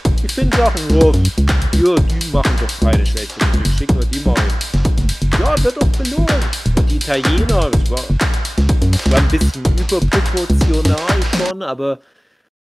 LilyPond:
<<
  \new Staff \with { instrumentName = "FM bass" } { \clef bass \time 4/4 \key gis \phrygian \tempo 4 = 125 fis,,16 r8 fis,,16 r8. cis,16 r16 fis,16 r16 cis,8 r16 cis,16 r16 | fis,,16 r8 fis,,16 r8. cis,16 r4 r16 cis,16 fis,,16 r16 | b,,16 r8 b,,16 r8. fis,,16 r16 fis,,16 r16 fis,,8 r16 fis,,16 r16 | gis,,16 r8 gis,,16 r8. dis,,16 r4 r16 dis,16 fis,,16 r16 |
fis,,16 r8 fis,,16 r8. cis,16 r16 fis,16 r16 cis,8 r16 cis,16 r16 | fis,,16 r8 fis,,16 r8. cis,16 r8 fis,16 r4 r16 | }
  \new DrumStaff \with { instrumentName = "Drums" } \drummode { \time 4/4 <hh bd cymr>16 hh16 <hho cymr>8 <hc hh bd cymr sn>16 <hh sn>16 <hho cymr>16 <hh sn>16 <hh bd cymr>16 <hh sn>16 <hho cymr>16 hh16 <hc hh bd cymr sn>16 hh16 <hho cymr>16 hh16 | <hh bd cymr>16 <hh sn>16 <hho cymr>8 <hc hh bd cymr sn>16 <hc hh sn>16 <hho cymr>16 hh16 <hh bd cymr>16 hho16 <hho cymr>16 <hh sn>16 <hc hh bd cymr sn>16 hh16 <hho cymr>16 <hh cymr>16 | <hh bd cymr>16 hh16 <hho cymr>8 <hc hh bd cymr sn>16 <hh sn>16 <hho cymr>16 <hh sn>16 <hh bd cymr>16 <hh sn>16 <hho cymr>16 hh16 <hc hh bd cymr sn>16 hh16 <hho cymr>16 hh16 | <hh bd cymr>16 <hh sn>16 <hho cymr>8 <hc hh bd cymr sn>16 <hc hh sn>16 <hho cymr>16 hh16 <hh bd cymr>16 hho16 <hho cymr>16 <hh sn>16 <hc hh bd cymr sn>16 hh16 <hho cymr>16 <hh cymr>16 |
<hh bd cymr>16 hh16 <hho cymr>8 <hc hh bd cymr sn>16 <hh sn>16 <hho cymr>16 <hh sn>16 <hh bd cymr>16 <hh sn>16 <hho cymr sn>32 <cymr sn>32 <hh cymr sn>32 <cymr sn>32 <hc hh bd cymr sn>16 hh16 <hho cymr>16 hh16 | <hh bd cymr>16 <hh sn>16 <hho cymr>16 hh16 <hc hh bd cymr sn>16 <hc hh sn>16 <hho cymr>16 hh16 <hh bd cymr sn>16 <hho sn>16 <hho cymr sn>16 <hh cymr sn>16 <hc hh bd cymr sn>16 <hh cymr sn>16 <hho cymr sn>32 <cymr sn>32 <hh cymr sn>16 | }
>>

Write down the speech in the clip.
Die finden Sachen, ja, ach hier, die machen doch keine schlechte Musik, schicken wir die mal hin. Ja, wird auch belohnt. Und die Italiener, das war, das war ein bisschen überproportional schon, aber